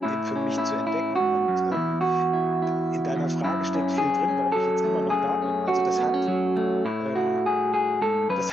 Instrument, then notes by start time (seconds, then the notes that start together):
clean electric guitar
0.02 A2 E4
0.35 C#4
0.58 E4
0.87 E4
1.16 G#2 F#4
1.48 F#2
1.72 E4
1.76 E2
2.01 F#4
2.33 E4
2.62 E4
3.16 E2
3.44 F#2 E4
3.74 C#4
3.98 G#4
4.28 C#4
4.52 F#3 A4
4.84 A3
5.10 F#2 G#4
5.42 C#4
5.68 F#4
5.98 B3
6.14 C#4
6.28 F#3
6.56 A3
6.85 A2 E4
7.16 F#4
7.46 G#4
7.74 G#4
8.01 G#2 A4
8.29 F#2 B4